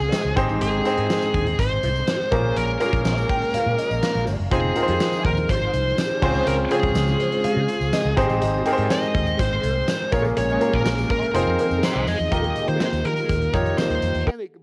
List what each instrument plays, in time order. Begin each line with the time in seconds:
Already playing: string machine C#3 G#3 F4 C5, grand piano C#3 C4 C#4 F4 G#4 C5, lead electric guitar G#4, synth bell G#5
0.00 fingered electric bass C#2, tambourine
0.12 synth bell D#5, snare, closed hi-hat, tambourine
0.25 fingered electric bass C#2
0.36 fingered electric bass G#1, grand piano G#2 C4 D#4 G4 G#4 C5, string machine G5, kick, closed hi-hat, tambourine
0.49 fingered electric bass A1, tambourine
0.61 fingered electric bass G#1, lead electric guitar G#4, closed hi-hat, tambourine
0.85 grand piano C4 D#4 G#4 C5 G5, closed hi-hat, tambourine
0.98 fingered electric bass G#2, closed hi-hat
1.10 snare, closed hi-hat, tambourine
1.23 tambourine
1.34 fingered electric bass D#2, kick, closed hi-hat
1.47 closed hi-hat
1.59 fingered electric bass G#1, lead electric guitar C5, kick, closed hi-hat, tambourine
1.83 fingered electric bass C2, closed hi-hat, tambourine
1.96 tambourine
2.08 snare, closed hi-hat, tambourine
2.32 fingered electric bass A#1, grand piano A#2 A#3 C#4 F4 G#4 A#4, string machine A#3 C#4, kick, closed hi-hat, tambourine
2.56 fingered electric bass A#1, lead electric guitar A#4, closed hi-hat, tambourine
2.80 grand piano A#3 C#4 F4 G#4 A#4, lead electric guitar A#4, closed hi-hat, tambourine
2.93 fingered electric bass A#1, kick, closed hi-hat
3.05 fingered electric bass A#1, snare, closed hi-hat, tambourine
3.18 tambourine
3.29 synth bell G5, kick, closed hi-hat
3.42 closed hi-hat
3.54 synth bell F5, muted fingered electric bass stroke, closed hi-hat, tambourine
3.66 fingered electric bass A#2
3.78 synth bell D#5, closed hi-hat, tambourine
3.91 fingered electric bass A#1, tambourine
4.03 synth bell F5, snare, closed hi-hat, tambourine
4.15 fingered electric bass A#1
4.27 fingered electric bass G1, open hi-hat, tambourine
4.40 fingered electric bass F#1
4.51 fingered electric bass F1, string machine F3 D#4 G#4 C5, grand piano C4 D#4 F4 G#4 C5, lead electric guitar G#4, kick, closed hi-hat, tambourine
4.76 grand piano C4 D#4 F4 G#4 A#4, closed hi-hat, tambourine
4.83 grand piano C5
4.88 fingered electric bass F2, closed hi-hat
5.00 snare, closed hi-hat, tambourine
5.13 tambourine
5.25 fingered electric bass D#2, lead electric guitar A#4, kick, closed hi-hat
5.37 closed hi-hat, tambourine
5.49 fingered electric bass G#1, lead electric guitar C5, kick, closed hi-hat, tambourine
5.73 fingered electric bass C2, closed hi-hat, tambourine
5.98 snare, closed hi-hat, tambourine
6.22 fingered electric bass C#2, string machine C#3 G#3 F4, grand piano C#3 C4 C#4 F4 G#4 C5, kick, tambourine, crash
6.34 tambourine
6.46 fingered electric bass C#2, lead electric guitar A#4, closed hi-hat, tambourine
6.71 grand piano C4 C#4 F4 G#4 C5, lead electric guitar G#4, closed hi-hat, tambourine
6.83 fingered electric bass C#2, kick, closed hi-hat
6.95 fingered electric bass C#2, snare, closed hi-hat, tambourine
7.08 tambourine
7.20 synth bell C5, closed hi-hat
7.32 closed hi-hat
7.44 synth bell F5, muted fingered electric bass stroke, closed hi-hat, tambourine
7.57 fingered electric bass C#3
7.68 closed hi-hat, tambourine
7.81 fingered electric bass C#2, tambourine
7.93 synth bell D#5, snare, closed hi-hat, tambourine
8.05 fingered electric bass C#2
8.17 fingered electric bass G#1, grand piano G#2 C4 D#4 G4 G#4 C5, string machine G#3 G5, kick, closed hi-hat, tambourine
8.29 fingered electric bass A1, tambourine
8.42 fingered electric bass G#1, synth bell D#5, closed hi-hat, tambourine
8.66 grand piano C4 D#4 G4 G#4 A#4, closed hi-hat, tambourine
8.73 grand piano C5
8.78 fingered electric bass G#2, closed hi-hat
8.90 lead electric guitar D#5, snare, closed hi-hat, tambourine
9.03 tambourine
9.15 fingered electric bass D#2, kick, closed hi-hat
9.27 tambourine
9.39 fingered electric bass G#1, lead electric guitar C5, kick, closed hi-hat, tambourine
9.63 fingered electric bass C2, closed hi-hat, tambourine
9.88 snare, closed hi-hat, tambourine
10.12 fingered electric bass A#1, grand piano A#2 A#3 C#4 F4 G#4 A#4, string machine G#3 A#3 C#4, lead electric guitar C#5, kick, closed hi-hat, tambourine
10.25 tambourine
10.37 fingered electric bass A#1, lead electric guitar C#5, closed hi-hat, tambourine
10.49 tambourine
10.61 grand piano A#3 C#4 F4 G#4 A#4, closed hi-hat, tambourine
10.73 fingered electric bass A#1, lead electric guitar A#4, kick, closed hi-hat
10.85 fingered electric bass A#1, snare, closed hi-hat, tambourine
10.98 tambourine
11.10 lead electric guitar A#4, kick, closed hi-hat
11.22 closed hi-hat
11.34 fingered electric bass F1, string machine F3 C4 D#4 G#4, grand piano C4 D#4 F4 G#4 C5, lead electric guitar A#4, closed hi-hat, tambourine
11.46 fingered electric bass F2
11.59 closed hi-hat, tambourine
11.71 fingered electric bass F2, tambourine
11.83 lead electric guitar G#4 C5, snare, closed hi-hat, tambourine
11.95 fingered electric bass C2
12.07 fingered electric bass F2, lead electric guitar D#5, open hi-hat, tambourine
12.20 fingered electric bass E2, tambourine
12.31 fingered electric bass D#2, grand piano D#3 D#4 F4 G4 A#4, string machine D#3 A#3 F4 G4, lead electric guitar D#5, kick, closed hi-hat, tambourine
12.44 closed hi-hat
12.56 closed hi-hat, tambourine
12.68 fingered electric bass D#3, lead electric guitar C5, closed hi-hat
12.80 snare, tambourine
12.93 fingered electric bass D#2, closed hi-hat, tambourine
13.05 fingered electric bass D#3, lead electric guitar A#4, closed hi-hat
13.17 closed hi-hat, tambourine
13.29 fingered electric bass D#2, kick, closed hi-hat, tambourine
13.41 closed hi-hat
13.53 fingered electric bass F2, grand piano D#4 F4 G4 A#4, lead electric guitar C#5, kick, closed hi-hat, tambourine
13.66 closed hi-hat, tambourine
13.78 lead electric guitar C5, snare, tambourine
13.90 fingered electric bass D#2, closed hi-hat
14.02 fingered electric bass F2, closed hi-hat, tambourine
14.15 fingered electric bass E2, closed hi-hat, tambourine
14.27 fingered electric bass D#2, grand piano D#3 D#4 F4 G4 A#4, lead electric guitar A#4, kick, closed hi-hat, tambourine